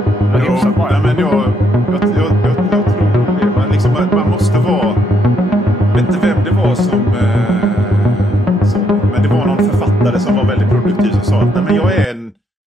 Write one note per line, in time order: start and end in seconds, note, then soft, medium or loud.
0.06 0.12 G#2 medium
0.20 0.33 G#2 medium
0.34 0.43 B2 medium
0.48 0.57 F#3 medium
0.62 0.71 G#3 loud
0.76 0.82 G#2 medium
0.90 1.03 G#2 medium
1.04 1.14 B2 medium
1.18 1.27 F#3 medium
1.32 1.42 G#3 loud
1.46 1.52 G#2 medium
1.60 1.73 G#2 medium
1.74 1.83 B2 medium
1.88 1.98 F#3 medium
2.02 2.12 G#3 loud
2.16 2.22 G#2 medium
2.30 2.43 G#2 medium
2.44 2.54 B2 medium
2.58 2.68 F#3 medium
2.72 2.82 G#3 loud
2.86 2.92 G#2 medium
3.00 3.14 G#2 medium
3.14 3.24 B2 loud
3.28 3.38 F#3 medium
3.42 3.52 G#3 loud
3.56 3.62 G#2 medium
3.70 3.84 G#2 medium
3.84 3.94 B2 loud
3.98 4.08 F#3 medium
4.12 4.22 G#3 loud
4.26 4.32 G#2 medium
4.40 4.54 G#2 medium
4.54 4.64 B2 loud
4.68 4.78 F#3 medium
4.82 4.92 G#3 loud
4.96 5.02 G#2 medium
5.10 5.24 G#2 medium
5.24 5.34 B2 loud
5.38 5.48 F#3 medium
5.52 5.62 G#3 medium
5.66 5.72 G#2 medium
5.80 5.94 G#2 medium
5.94 6.04 B2 loud
6.09 6.18 F#3 medium
6.23 6.32 G#3 medium
6.37 6.42 G#2 medium
6.51 6.64 G#2 medium
6.64 6.74 B2 loud
6.79 6.88 F#3 medium
6.92 7.02 G#3 loud
7.07 7.12 G#2 medium
7.21 7.34 G#2 medium
7.35 7.44 B2 medium
7.49 7.58 F#3 medium
7.63 7.72 G#3 loud
7.77 7.83 G#2 medium
7.91 8.04 G#2 medium
8.05 8.14 B2 loud
8.19 8.28 G#2 medium
8.33 8.42 G#2 medium
8.47 8.57 F#3 loud
8.61 8.71 G#2 loud
8.75 8.88 G#3 medium
8.89 8.99 G#3 loud
9.03 9.09 G#2 medium
9.17 9.30 G#2 medium
9.31 9.40 B2 loud
9.45 9.54 F#3 medium
9.59 9.68 G#3 loud
9.73 9.79 G#2 medium
9.87 10.00 G#2 medium
10.00 10.10 B2 loud
10.15 10.24 F#3 medium
10.29 10.38 G#3 loud
10.43 10.49 G#2 medium
10.57 10.70 G#2 medium
10.71 10.81 B2 loud
10.85 10.95 F#3 medium
10.99 11.09 G#3 loud
11.13 11.19 G#2 medium
11.27 11.40 G#2 medium
11.41 11.51 B2 loud
11.55 11.65 F#3 medium
11.69 11.79 G#3 loud
11.83 11.89 G#2 medium
11.97 12.05 G#2 medium